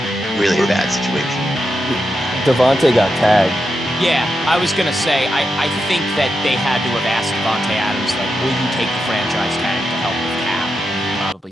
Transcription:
0.04 0.23 G2 loud
0.24 0.41 A2 medium
0.42 0.80 G2 loud
0.80 1.18 B1 medium
1.18 1.55 C#2 loud
1.56 1.93 B1 medium
1.56 1.94 F#2 loud
1.56 1.94 B2 loud
1.95 2.13 B1 medium
1.95 2.13 F#2 medium
1.95 2.14 B2 medium
2.14 2.32 B1 medium
2.14 2.32 F#2 loud
2.14 2.33 B2 loud
2.33 2.70 B1 medium
2.33 2.71 F#2 loud
2.33 2.72 B2 loud
2.71 2.89 B1 medium
2.71 2.90 F#2 medium
2.71 2.90 B2 medium
2.90 3.09 B1 medium
2.90 3.09 F#2 loud
2.90 3.09 B2 loud
3.09 3.47 E2 medium
3.09 3.47 B2 loud
3.09 3.48 E3 loud
3.48 3.65 E2 medium
3.48 3.66 B2 loud
3.48 3.67 E3 medium
3.66 3.85 E2 medium
3.66 3.85 B2 medium
3.66 3.86 E3 loud
3.86 4.23 E2 medium
3.86 4.24 B2 medium
3.86 4.24 E3 medium
4.24 4.42 E2 medium
4.24 4.43 B2 medium
4.24 4.44 E3 medium
4.43 4.62 E2 medium
4.43 4.62 B2 loud
4.43 4.63 E3 loud
4.63 5.01 G2 loud
4.63 5.00 D3 loud
4.63 5.01 G3 loud
5.01 5.20 G2 medium
5.01 5.19 D3 medium
5.01 5.21 G3 medium
5.20 5.38 G2 medium
5.20 5.39 D3 medium
5.20 5.40 G3 medium
5.40 5.76 G2 medium
5.40 5.77 D3 loud
5.40 5.78 G3 loud
5.77 5.95 G2 medium
5.77 5.96 D3 medium
5.77 5.97 G3 medium
5.97 6.16 G2 loud
5.97 6.16 D3 medium
5.97 6.16 G3 loud
6.17 6.54 G2 loud
6.17 6.55 D3 loud
6.17 6.55 G3 loud
6.55 6.74 G2 medium
6.55 6.75 D3 loud
6.55 6.75 G3 loud
6.75 6.92 G2 medium
6.75 6.93 D3 medium
6.75 6.94 G3 loud
6.93 7.31 G2 medium
6.93 7.31 D3 medium
6.93 7.32 G3 loud
7.32 7.49 G2 medium
7.32 7.51 D3 medium
7.32 7.51 G3 medium
7.50 7.69 G2 medium
7.50 7.70 D3 loud
7.50 7.70 G3 medium
7.70 8.07 B1 medium
7.70 8.08 F#2 loud
7.70 8.08 B2 loud
8.08 8.27 B1 medium
8.08 8.28 F#2 medium
8.08 8.29 B2 loud
8.28 8.46 B1 medium
8.28 8.47 F#2 medium
8.28 8.48 B2 medium
8.47 8.85 B1 medium
8.47 8.85 F#2 medium
8.47 8.86 B2 medium
8.86 9.04 B1 medium
8.86 9.05 F#2 medium
8.86 9.05 B2 loud
9.05 9.23 B1 medium
9.05 9.24 F#2 medium
9.05 9.24 B2 medium
9.24 9.61 E2 medium
9.24 9.62 B2 loud
9.24 9.62 E3 loud
9.62 9.79 E2 medium
9.62 9.80 B2 loud
9.62 9.80 E3 loud
9.81 9.99 E2 medium
9.81 10.00 B2 medium
9.81 10.01 E3 loud
10.00 10.38 E2 medium
10.00 10.39 B2 loud
10.00 10.39 E3 loud
10.39 10.56 E2 medium
10.39 10.57 B2 medium
10.39 10.58 E3 loud
10.57 10.76 E2 medium
10.57 10.77 B2 loud
10.57 10.77 E3 loud
10.77 11.14 G2 medium
10.77 11.15 D3 loud
10.77 11.15 G3 loud
11.15 11.32 G2 medium
11.15 11.32 D3 medium
11.15 11.32 G3 loud

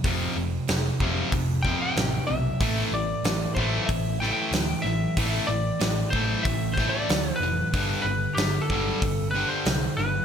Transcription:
0.04 0.25 F1 medium
0.04 0.36 F2 medium
0.04 0.36 C3 medium
0.04 0.36 F3 medium
0.04 kick loud
0.04 open hi-hat medium
0.36 0.57 F1 medium
0.36 0.66 F2 medium
0.36 0.66 C3 medium
0.68 0.90 F1 medium
0.68 0.98 F2 medium
0.68 0.98 C3 medium
0.68 snare loud
0.68 open hi-hat medium
1.00 1.22 F1 medium
1.00 1.32 F2 medium
1.00 1.32 C3 loud
1.00 1.32 F3 loud
1.00 kick medium
1.32 1.74 F1 medium
1.32 1.63 F2 medium
1.32 1.63 C3 medium
1.32 kick loud
1.32 open hi-hat medium
1.63 1.95 F2 medium
1.63 1.96 C3 medium
1.63 1.96 F3 medium
1.63 1.81 G5 medium
1.63 kick medium
1.82 2.26 G5 loud
1.96 2.18 A1 medium
1.96 2.26 F2 medium
1.96 2.26 C3 medium
1.96 snare loud
1.96 open hi-hat medium
2.27 2.51 B1 medium
2.27 2.58 F2 medium
2.27 2.59 C3 medium
2.27 2.94 E5 medium
2.60 2.82 A1 medium
2.60 2.91 A2 medium
2.60 2.92 E3 medium
2.60 2.92 A3 medium
2.60 kick loud
2.60 open hi-hat soft
2.92 3.13 A1 medium
2.92 3.23 A2 medium
2.92 3.23 E3 medium
2.92 3.54 D5 medium
3.23 3.45 A1 medium
3.23 3.54 A2 medium
3.23 3.55 E3 medium
3.23 snare loud
3.23 open hi-hat soft
3.55 3.77 A1 medium
3.55 3.88 A2 medium
3.55 3.88 E3 medium
3.55 3.88 A3 medium
3.55 3.89 C5 medium
3.55 kick medium
3.86 4.30 A1 medium
3.86 4.19 A2 medium
3.86 4.20 E5 medium
3.86 kick loud
3.86 open hi-hat medium
3.90 4.19 E3 medium
4.20 4.52 A2 medium
4.20 4.52 E3 medium
4.20 4.53 A3 medium
4.20 4.31 G5 medium
4.20 snare soft
4.33 4.85 G5 loud
4.51 4.73 D2 medium
4.51 4.83 A2 medium
4.51 snare loud
4.51 open hi-hat medium
4.55 4.84 E3 medium
4.82 5.06 A1 medium
4.82 5.47 E5 medium
4.87 5.15 A2 medium
4.87 5.15 E3 medium
5.17 5.38 A1 medium
5.17 5.48 A2 medium
5.17 5.49 E3 medium
5.17 5.49 A3 loud
5.17 kick loud
5.17 open hi-hat medium
5.47 5.70 A1 medium
5.47 6.09 D5 medium
5.51 5.80 A2 medium
5.51 5.80 E3 medium
5.80 6.02 A1 medium
5.80 6.12 A2 medium
5.80 6.12 E3 medium
5.80 snare loud
5.80 open hi-hat medium
6.10 6.34 A1 medium
6.10 6.45 C5 medium
6.10 kick medium
6.15 6.45 A2 medium
6.15 6.45 E3 medium
6.15 6.45 A3 loud
6.43 6.87 A1 medium
6.43 6.75 A2 medium
6.43 6.75 E3 medium
6.43 6.74 E5 medium
6.43 kick loud
6.43 open hi-hat medium
6.74 6.91 C5 medium
6.74 kick medium
6.78 7.08 A2 medium
6.78 7.09 E3 medium
6.78 7.09 A3 medium
6.78 snare soft
6.89 7.31 D5 medium
7.09 7.30 D2 medium
7.09 7.39 A2 medium
7.09 7.40 E3 medium
7.09 snare loud
7.09 open hi-hat medium
7.31 7.41 C5 medium
7.36 8.01 B4 medium
7.40 7.62 F1 medium
7.40 7.72 A2 medium
7.40 7.72 E3 medium
7.73 7.94 G1 medium
7.73 8.05 G2 medium
7.73 8.05 D3 medium
7.73 8.06 G3 loud
7.73 kick loud
7.73 open hi-hat medium
8.02 8.26 G1 medium
8.02 8.37 B4 medium
8.08 8.36 G2 medium
8.08 8.36 D3 medium
8.35 8.58 G1 medium
8.35 8.69 G4 medium
8.35 snare loud
8.35 open hi-hat medium
8.40 8.68 G2 medium
8.40 8.68 D3 medium
8.62 9.30 A4 medium
8.69 8.90 G1 medium
8.69 9.01 G2 medium
8.69 9.01 D3 medium
8.69 9.02 G3 loud
8.69 kick medium
9.02 9.43 G1 medium
9.02 9.32 G2 medium
9.02 9.32 D3 medium
9.02 kick loud
9.02 open hi-hat medium
9.31 9.64 G2 medium
9.31 9.49 B4 medium
9.36 9.65 D3 medium
9.36 9.65 G3 medium
9.49 9.96 C5 medium
9.65 9.87 C2 medium
9.65 9.96 G2 medium
9.65 9.96 D3 medium
9.65 snare loud
9.65 open hi-hat medium
9.97 10.19 G1 medium
9.97 10.24 G2 medium
9.97 10.24 D3 medium
9.97 10.24 B4 medium

